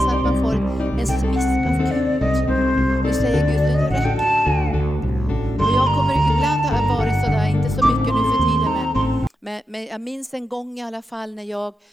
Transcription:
0.00 0.20 C2 medium
0.00 0.50 C4 medium
0.00 0.24 C6 loud
0.11 0.21 D#4 medium
0.11 0.21 G4 medium
0.11 0.21 D5 medium
0.24 0.48 C2 medium
0.24 0.76 D#4 medium
0.24 0.76 G4 medium
0.24 0.77 D5 medium
0.52 0.88 C2 loud
0.52 1.06 G3 medium
0.80 1.06 D#4 medium
0.80 1.06 G4 medium
0.80 1.07 D5 medium
0.93 1.06 C2 medium
1.08 1.57 C2 medium
1.08 1.62 C3 medium
1.08 1.18 C4 medium
1.08 1.19 D#4 medium
1.08 1.19 A4 medium
1.08 1.15 G5 loud
1.23 1.75 C4 medium
1.23 1.75 D#4 medium
1.23 1.75 A4 medium
1.36 1.93 F#5 medium
1.65 1.89 D#2 medium
1.65 2.19 C3 medium
1.79 2.17 C4 medium
1.79 2.17 D#4 medium
1.79 2.17 A4 medium
1.91 2.20 D5 medium
2.20 2.45 C2 medium
2.20 2.75 C3 medium
2.20 2.38 C4 medium
2.20 2.38 D#4 medium
2.20 2.38 A4 medium
2.20 2.47 D#5 medium
2.48 2.73 C2 medium
2.48 2.85 C4 medium
2.48 2.85 D#4 medium
2.48 2.85 A4 medium
2.48 3.01 C5 medium
2.77 3.13 C2 loud
2.77 3.31 C3 medium
3.04 3.31 C4 medium
3.04 3.31 D#4 medium
3.04 3.31 A4 medium
3.04 3.76 D5 medium
3.18 3.31 A1 medium
3.33 3.82 D2 medium
3.33 3.87 D3 medium
3.33 3.42 D4 medium
3.33 3.42 F#4 medium
3.33 3.42 A4 medium
3.48 4.00 D4 medium
3.48 4.00 F#4 medium
3.48 4.00 A4 medium
3.74 3.89 D#5 medium
3.90 4.14 A1 medium
3.90 4.43 A2 medium
3.90 4.06 F#5 loud
4.04 4.42 D4 medium
4.04 4.42 F#4 medium
4.04 4.43 A4 medium
4.04 4.16 G5 medium
4.17 4.70 A5 loud
4.46 4.70 D2 medium
4.46 5.00 D3 medium
4.46 4.62 D4 medium
4.46 4.63 F#4 medium
4.46 4.63 A4 medium
4.73 4.98 D2 medium
4.73 5.25 D4 medium
4.73 5.26 F#4 medium
4.73 5.26 A4 medium
5.02 5.28 C2 medium
5.02 5.56 A2 medium
5.29 5.56 A1 medium
5.29 5.56 D4 medium
5.29 5.56 F#4 medium
5.29 5.56 A4 medium
5.59 6.07 G1 medium
5.59 6.12 G3 medium
5.59 5.68 A#3 medium
5.59 5.69 D4 medium
5.59 5.69 A4 medium
5.59 5.88 C6 loud
5.73 6.25 A#3 medium
5.73 6.25 D4 medium
5.87 6.43 A#5 loud
6.15 6.39 D2 medium
6.15 6.68 D3 medium
6.29 6.67 A#3 medium
6.29 6.67 D4 medium
6.29 6.67 A4 medium
6.42 6.70 A5 loud
6.71 6.96 G1 medium
6.71 7.25 G3 medium
6.71 6.88 A#3 medium
6.71 6.88 D4 medium
6.71 6.88 A4 medium
6.71 6.97 A#5 medium
6.98 7.23 G1 medium
6.98 7.35 A#3 medium
6.98 7.35 D4 medium
6.98 7.35 A4 medium
6.98 7.51 F#5 medium
7.26 7.63 G1 loud
7.26 7.80 D3 medium
7.54 7.73 A#3 medium
7.54 7.73 D4 medium
7.54 7.73 A4 medium
7.68 7.81 G1 medium
7.82 8.31 A1 loud
7.82 8.37 A3 medium
7.82 8.21 C4 medium
7.82 8.21 D#4 medium
7.82 8.22 A4 medium
7.82 7.88 D6 loud
8.09 8.68 C6 loud
8.23 8.62 C4 medium
8.23 8.63 D#4 medium
8.23 8.63 A4 medium
8.39 8.63 D#2 medium
8.39 8.93 A3 medium
8.65 8.90 C4 medium
8.65 8.91 D#4 medium
8.65 8.91 A4 medium
8.65 8.94 A#5 loud
8.95 9.20 A1 loud
8.95 9.27 A3 medium
8.95 9.22 C4 medium
8.95 9.22 D#4 medium
8.95 9.22 A4 medium
8.95 9.02 C6 loud
9.23 9.27 A1 medium
9.23 9.27 G5 medium

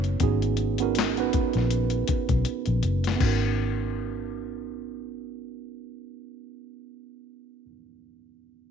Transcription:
0.00 0.18 F#1 medium
0.00 3.22 A#3 medium
0.00 0.21 B3 medium
0.00 0.22 C#4 medium
0.00 0.22 D#4 medium
0.00 0.23 F#4 medium
0.00 3.23 C#5 medium
0.00 closed hi-hat soft
0.20 1.29 G#1 medium
0.20 0.65 B3 medium
0.20 0.66 C#4 medium
0.20 0.66 D#4 medium
0.20 0.66 F#4 medium
0.20 0.66 G#4 medium
0.20 kick medium
0.20 closed hi-hat medium
0.42 closed hi-hat soft
0.57 closed hi-hat medium
0.78 1.08 B3 medium
0.78 1.08 C#4 medium
0.78 1.08 D#4 medium
0.78 1.08 F#4 medium
0.78 closed hi-hat soft
0.82 1.09 A#4 medium
0.95 snare medium
0.95 closed hi-hat medium
0.99 clap medium
1.17 2.33 B3 medium
1.17 2.34 C#4 medium
1.17 2.34 D#4 medium
1.17 2.34 F#4 medium
1.17 2.34 B4 medium
1.17 closed hi-hat soft
1.33 muted fingered electric bass stroke soft
1.33 kick medium
1.33 closed hi-hat medium
1.53 2.04 A#1 medium
1.53 snare soft
1.53 closed hi-hat soft
1.71 closed hi-hat medium
1.90 closed hi-hat soft
2.08 muted fingered electric bass stroke soft
2.08 kick medium
2.08 closed hi-hat medium
2.29 2.44 B1 medium
2.29 kick medium
2.29 closed hi-hat soft
2.45 closed hi-hat medium
2.66 2.82 A#1 medium
2.66 closed hi-hat soft
2.83 3.18 F#1 medium
2.83 closed hi-hat medium
3.04 snare medium
3.04 closed hi-hat soft
3.16 7.64 B3 medium
3.16 7.66 C#4 medium
3.20 7.67 G#1 medium
3.20 7.67 D#4 medium
3.20 7.68 F#4 medium
3.20 kick medium
3.20 crash medium
3.27 7.69 A#4 medium

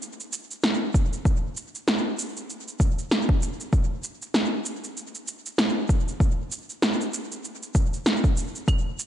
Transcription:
0.02 cabasa soft
0.20 cabasa soft
0.33 cabasa medium
0.51 cabasa soft
0.64 snare medium
0.64 cabasa soft
0.94 kick medium
0.94 cabasa medium
1.13 cabasa soft
1.25 kick loud
1.25 cabasa soft
1.57 cabasa medium
1.75 cabasa soft
1.88 snare loud
1.88 cabasa soft
2.19 cabasa medium
2.37 cabasa soft
2.50 cabasa soft
2.68 cabasa soft
2.80 kick loud
2.80 cabasa medium
2.99 cabasa soft
3.11 snare medium
3.11 cabasa soft
3.29 kick loud
3.42 cabasa medium
3.61 cabasa soft
3.73 kick loud
3.73 cabasa soft
4.04 cabasa medium
4.22 cabasa soft
4.34 snare medium
4.34 cabasa soft
4.66 cabasa medium
4.84 cabasa soft
4.97 cabasa soft
5.15 cabasa soft
5.28 cabasa medium
5.46 cabasa soft
5.58 snare loud
5.58 cabasa soft
5.89 kick loud
5.89 cabasa medium
6.08 cabasa soft
6.20 kick loud
6.20 cabasa soft
6.52 cabasa medium
6.70 cabasa soft
6.82 snare loud
6.82 cabasa soft
7.01 cabasa soft
7.14 cabasa medium
7.32 cabasa soft
7.45 cabasa soft
7.63 cabasa soft
7.75 kick medium
7.75 cabasa medium
7.94 cabasa soft
8.06 snare medium
8.06 cabasa soft
8.24 kick medium
8.24 cabasa soft
8.37 cabasa medium
8.56 cabasa soft
8.68 kick loud
8.68 closed hi-hat soft
8.68 cabasa soft
8.68 claves medium
8.99 cabasa medium

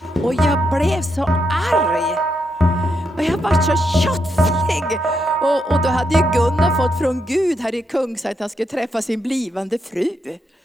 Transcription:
0.05 tabla te medium
0.16 tabla ke medium
0.27 tabla te medium
0.38 tabla na loud
0.38 tabla ge medium
0.83 tabla tin medium
0.83 tabla ge medium
1.27 tabla na medium
1.27 tabla ge medium
1.72 tabla na medium
1.95 tabla na medium
2.17 tabla na medium
2.61 tabla na medium
2.61 tabla ge medium
2.83 tabla te medium
3.06 tabla te medium
3.18 tabla te medium
3.29 tabla ke medium
3.39 tabla te medium
3.51 tabla na loud
3.51 tabla ge medium
3.94 tabla tin medium
3.94 tabla ge medium
4.38 tabla na medium
4.38 tabla ge medium
4.82 tabla na medium
5.05 tabla na medium
5.27 tabla na medium
5.49 tabla na medium
5.71 tabla na medium
5.71 tabla ge medium
5.93 tabla ge medium
6.14 tabla na medium
6.14 tabla ge medium
6.36 tabla ge medium
6.59 tabla na loud
6.59 tabla ge loud

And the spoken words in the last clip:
Och jag blev så arg. Och jag var så tjafsig. Och, och då hade ju Gunnar fått från Gud här i Kungsa att han skulle träffa sin blivande fru.